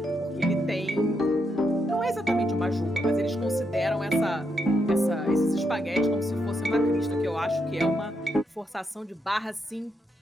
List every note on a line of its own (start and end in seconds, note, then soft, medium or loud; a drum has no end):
0.00 0.95 D3 medium
0.00 1.87 C4 medium
0.00 0.95 E4 medium
0.00 0.94 F4 medium
0.00 0.94 A4 medium
0.04 0.22 D5 medium
0.42 0.49 F3 medium
0.42 0.49 A3 medium
0.42 0.49 C4 medium
0.42 0.49 E4 loud
0.42 0.56 D5 medium
0.42 claves medium
0.89 claves medium
0.97 1.88 F3 medium
0.97 1.10 G#3 medium
0.97 1.88 G#3 medium
0.97 1.10 C4 medium
0.97 1.10 D#4 medium
0.97 1.88 D#4 medium
0.97 1.88 G4 medium
0.97 1.10 G#4 medium
1.20 1.38 G#3 medium
1.20 1.38 C4 medium
1.20 1.38 D#4 medium
1.20 1.38 G4 loud
1.20 1.38 A#4 medium
1.58 1.88 G#3 medium
1.58 1.88 C4 medium
1.58 1.88 D#4 medium
1.58 1.88 G4 medium
1.58 1.71 D5 medium
1.89 3.49 G2 medium
1.89 3.49 A#3 medium
1.89 3.49 D4 medium
1.89 4.63 F4 medium
1.89 4.63 A4 medium
1.89 2.07 F5 medium
2.27 3.02 A#3 medium
2.27 3.02 D4 medium
2.27 3.02 F4 medium
2.27 3.02 A4 medium
2.27 2.40 F5 medium
2.27 claves medium
2.96 claves medium
3.04 3.49 A#3 medium
3.04 3.49 D4 medium
3.04 3.49 F4 medium
3.04 3.49 A4 loud
3.04 3.22 D5 medium
3.42 3.56 C5 medium
3.50 4.64 D3 medium
3.50 5.56 C4 medium
3.50 4.64 E4 medium
3.73 3.91 E5 medium
4.11 4.18 F3 medium
4.11 4.18 A3 medium
4.11 4.18 C4 medium
4.11 4.18 E4 loud
4.11 4.25 E5 medium
4.11 claves medium
4.58 claves medium
4.65 5.57 F3 medium
4.65 5.57 G#3 medium
4.65 4.79 G#3 medium
4.65 4.79 C4 medium
4.65 5.57 D#4 medium
4.65 4.79 D#4 medium
4.65 5.57 G4 medium
4.65 4.79 G#4 medium
4.89 5.07 G#3 medium
4.89 5.07 C4 medium
4.89 5.07 D#4 medium
4.89 5.07 G4 loud
4.89 5.07 C5 medium
5.27 5.57 G#3 medium
5.27 5.57 C4 medium
5.27 5.57 D#4 medium
5.27 5.57 G4 loud
5.27 5.40 A#4 medium
5.58 7.18 G2 medium
5.58 7.18 A#3 medium
5.58 7.18 D4 medium
5.58 8.32 F4 medium
5.58 8.32 A4 medium
5.58 5.76 D5 medium
5.96 6.71 A#3 medium
5.96 6.71 D4 medium
5.96 6.71 F4 medium
5.96 6.71 A4 loud
5.96 6.09 D5 medium
5.96 claves medium
6.65 claves medium
6.73 7.18 A#3 medium
6.73 7.18 D4 medium
6.73 7.18 F4 medium
6.73 7.18 A4 loud
6.73 6.91 A#4 medium
7.11 7.25 A4 medium
7.19 8.33 D3 medium
7.19 8.33 C4 medium
7.19 8.33 E4 medium
7.42 7.60 E5 medium
7.80 7.87 F3 medium
7.80 7.87 A3 medium
7.80 7.87 C4 medium
7.80 7.87 E4 loud
7.80 7.94 E5 medium
7.80 claves medium
8.27 claves medium
8.34 8.44 G#3 medium
8.34 8.44 C4 medium
8.34 8.44 D#4 medium
8.34 8.44 G#4 medium